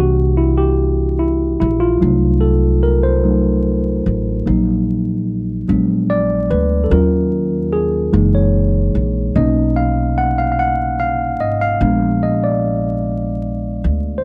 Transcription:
Already playing: upright bass C2, tine electric piano E3 A#3 D4 F#4 G4
0.37 tine electric piano E4
0.57 tine electric piano G4
1.19 tine electric piano E4
1.60 upright bass A#1, tine electric piano E4
1.80 tine electric piano F4
2.01 upright bass C2, tine electric piano F#3 A3 D#4
2.41 tine electric piano A4
2.83 tine electric piano A#4
3.03 tine electric piano C5
3.24 tine electric piano F#3 A3 D#4
4.06 upright bass A1
4.46 upright bass A#1, tine electric piano F#3 A#3 D#4
5.68 upright bass A#1, tine electric piano F#3 G#3 B3 D4
6.10 tine electric piano D5
6.51 upright bass D2, tine electric piano B4
6.84 tine electric piano A4
6.91 upright bass D#2, tine electric piano F#3 C#4 F4 A#4
7.72 tine electric piano G#4
8.12 upright bass F#1, tine electric piano E3 G#3 A#3 D#4
8.35 tine electric piano C#5
8.95 upright bass A#1
9.35 upright bass B1, tine electric piano A#3 C#4 D#4 D#5
9.76 tine electric piano F5
10.18 tine electric piano F#5
10.38 tine electric piano F5
10.52 tine electric piano F5
10.59 tine electric piano F#5
11.00 tine electric piano F5
11.40 upright bass G#1, tine electric piano D#5
11.61 tine electric piano F5
11.81 upright bass A#1, tine electric piano G#3 B3 D4
12.23 tine electric piano D#5
12.44 tine electric piano D5
13.84 upright bass D2
14.18 tine electric piano C5

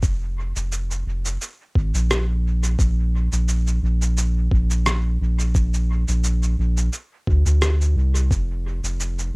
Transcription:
Already playing: sub bass F1
0.03 kick, cabasa
0.56 sub bass F1, cabasa
0.72 cabasa
0.91 cabasa
1.06 sub bass F1
1.26 cabasa
1.42 cabasa
1.75 sub bass G#1, kick
1.94 sub bass A#1, cabasa
2.11 cross-stick, cabasa
2.64 cabasa
2.79 sub bass A#1, kick, cabasa
3.32 sub bass A#1, cabasa
3.49 cabasa
3.67 cabasa
3.82 sub bass A#1
4.02 cabasa
4.18 cabasa
4.51 sub bass A#1, kick
4.71 cabasa
4.86 cross-stick, cabasa
5.21 sub bass A#1
5.39 cabasa
5.55 kick, cabasa
5.74 cabasa
6.08 sub bass A#1, cabasa
6.24 cabasa
6.43 cabasa
6.58 sub bass A#1
6.77 cabasa
6.93 cabasa
7.27 sub bass D2, kick
7.45 sub bass D2, cabasa
7.62 cross-stick, cabasa
7.81 cabasa
7.96 sub bass C2
8.15 cabasa
8.31 sub bass F1, kick, cabasa
8.83 sub bass F1, cabasa
9.00 cabasa
9.19 cabasa

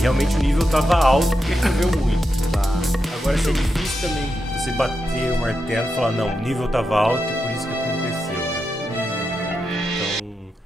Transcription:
Already playing: ambient pad E4 B4 E5 A5
0.00 closed hi-hat
0.10 wobble bass G1
0.20 closed hi-hat, ride
0.31 closed hi-hat
0.41 wobble bass E1, kick
0.61 wobble bass E1, kick, closed hi-hat, ride
0.71 closed hi-hat
0.76 closed hi-hat
0.81 wobble bass E1, closed hi-hat
0.92 kick, cross-stick
1.01 closed hi-hat, ride
1.12 wobble bass F1
1.22 open hi-hat
1.32 cross-stick
1.42 wobble bass B1, snare, closed hi-hat, ride
1.62 closed hi-hat
1.73 wobble bass G1
1.82 closed hi-hat, ride
1.93 kick, cross-stick, closed hi-hat
2.03 wobble bass E1
2.23 kick, closed hi-hat, ride
2.34 wobble bass E1, closed hi-hat
2.38 closed hi-hat
2.43 closed hi-hat
2.54 kick, cross-stick, closed hi-hat
2.64 closed hi-hat, ride
2.74 wobble bass F1
2.84 open hi-hat
2.94 cross-stick
3.04 snare, closed hi-hat, ride
3.24 wobble bass E1, closed hi-hat
3.35 snare
3.45 closed hi-hat, high tom, ride
3.55 snare, closed hi-hat
3.65 kick
3.75 snare
3.85 supersaw synth E3 B3 G4, violin section G5, crash, impact
4.09 ambient pad A4 D5
4.27 ambient pad G5
4.46 violin section G5
5.07 violin section E5
5.68 violin section E5
6.28 violin section G5
7.09 ambient pad C3, supersaw synth E3 C4, violin section E5
7.70 violin section E5
8.31 violin section D5
8.72 supersaw synth F3 D4 A4, ambient pad D4
8.83 ambient pad G4 C5
8.92 violin section E5
9.53 violin section F5, reverse cymbal

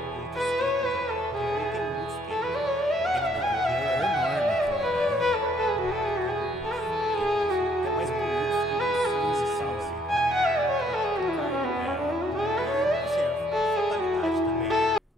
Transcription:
Already playing: tanpura E2 B2 E3
0.25 tanpura E3
0.36 sarangi B4
0.61 sarangi C#5
0.82 tanpura E2, sarangi B4
1.09 sarangi A4
1.31 tanpura B2, sarangi G#4
1.87 tanpura E3
2.30 sarangi A4
2.43 tanpura E3, sarangi B4
2.55 sarangi D5
2.67 sarangi C#5
2.79 sarangi D5
2.91 sarangi E5
2.99 tanpura E2
3.05 sarangi F#5
3.17 sarangi E5
3.41 sarangi G#5
3.53 tanpura B2, sarangi F#5
3.65 sarangi E5
4.01 sarangi G#5
4.09 tanpura E3
4.13 sarangi F#5
4.24 sarangi E5
4.37 sarangi D5
4.48 sarangi E5
4.59 sarangi D5
4.65 tanpura E3
4.71 sarangi C#5
4.79 sarangi B4 C#5
4.96 sarangi D5
5.08 sarangi C#5
5.19 tanpura E2, sarangi B4
5.33 sarangi A4
5.42 sarangi B4 C#5
5.57 sarangi A4
5.68 sarangi G#4
5.75 tanpura B2
5.80 sarangi F#4
5.91 sarangi A4
6.04 sarangi G#4
6.16 sarangi F#4
6.28 tanpura E3, sarangi G#4
6.65 sarangi A4
6.71 sarangi B4
6.78 sarangi A4
6.87 tanpura E3
7.13 sarangi G#4
7.42 tanpura E2
7.50 sarangi F#4
7.85 sarangi A4
7.95 tanpura B2
8.09 sarangi G#4
8.49 tanpura E3
8.80 sarangi B4
9.04 tanpura E3, sarangi G#4
9.59 tanpura E2
10.10 tanpura B2, sarangi G#5
10.33 sarangi F#5
10.45 sarangi E5
10.58 sarangi D5
10.68 tanpura E3, sarangi C#5
10.80 sarangi B4
10.94 sarangi A4
11.05 sarangi G#4
11.17 sarangi F#4
11.22 tanpura E3
11.28 sarangi E4
11.40 sarangi D4
11.52 sarangi C#4
11.63 sarangi B3
11.77 tanpura E2
11.86 sarangi C#4
11.99 sarangi D4
12.10 sarangi E4
12.22 sarangi F#4
12.31 tanpura B2, sarangi G#4
12.46 sarangi A4
12.57 sarangi B4
12.69 sarangi C#5
12.82 tanpura E3, sarangi D5
12.93 sarangi E5
13.05 sarangi D5
13.40 tanpura E3
13.53 sarangi A4
13.77 sarangi G#4
13.93 tanpura E2, sarangi G#4
13.99 sarangi F#4
14.22 sarangi E4
14.46 tanpura B2
14.70 sarangi A4

